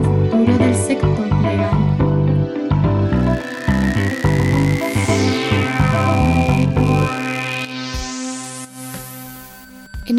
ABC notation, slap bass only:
X:1
M:4/4
L:1/16
Q:1/4=107
K:G
V:1 name="Slap bass" clef=bass
G,,,2 z G,, G,,2 z G,,, z G,,, G,,2 G,,,2 G,,,2- | G,,,2 z G,,, G,,,2 B,,,2 z2 C,,2 G,, z G,,, F,,, | G,,,2 z G,, G,,2 z G,, z G,,, G,,2 E,,2 F,,,2 | G,,,2 z12 z2 |]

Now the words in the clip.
futuro del sector legal. En